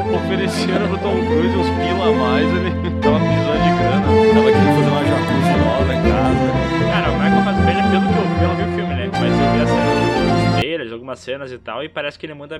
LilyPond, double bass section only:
\new Staff \with { instrumentName = "Double bass section" } { \clef bass \time 3/4 \key f \major \tempo 4 = 120 f,2.~ | f,2. | a,,8 a,,8 a,,8 a,,8 f,8 f,8 | g,8 g,8 g,8 g,8 e,8 e,8 |
d,8 d,8 c,8 c,8 c,8 c,8 | f,8 f,8 f,8 f,8 f,8 f,8 | \key bes \major bes,,2 a,,4 | }